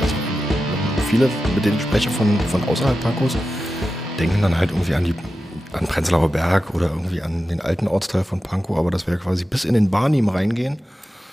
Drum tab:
CC |x-x-x-x-|x-x-x-x-|x-x-x-x-|x-x-x-x-|
SD |o-o-o-o-|o-o-o-o-|o-o-o-o-|o-o-o-o-|
BD |o-o-o-o-|o-o-o-o-|o-o-o-o-|o-o-o-o-|

CC |x-x-x-x-|
SD |o-o-o-o-|
BD |o-o-o-o-|